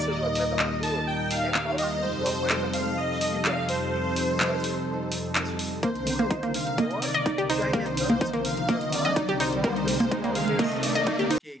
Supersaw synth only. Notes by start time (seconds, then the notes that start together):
Already playing: D5
0.12 D#5
0.83 A5
1.07 G5
1.31 F5
1.78 D#5
2.02 C5
2.74 F5
2.97 D#5
3.45 F5
3.69 C5
5.83 C5
6.55 F5
6.78 D#5
7.02 D5
7.50 C5
7.74 C5
8.45 F5
8.69 D#5
8.93 D5
9.40 C5
9.64 C5
10.35 F5
10.59 D#5
10.83 D5
11.31 C5